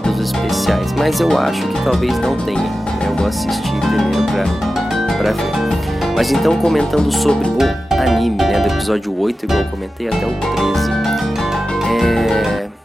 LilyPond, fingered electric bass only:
\new Staff \with { instrumentName = "Fingered electric bass" } { \clef bass \time 4/4 \key g \minor \tempo 4 = 95 c,8. g,16 c,8. c,16 g,8. c,16 bes,,4 | a,,8. ees,16 a,,8. cis,16 d,8. d,16 a,,4 | g,,8. d,16 g,,8. g,,16 d,8. g,,16 d,4 | g,,16 r16 g,,16 g,,16 r16 g,,16 g,,16 g,,16 r4 g,,16 r8. |
g,,4 d,8. d,16 g,,4 g,,4 | }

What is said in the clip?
dos especiais. Mas eu acho que talvez não tenha, né? Eu vou assistir primeiro para ver. Mas então, comentando sobre o anime, né? Do episódio 8, igual eu comentei, até o 13. É...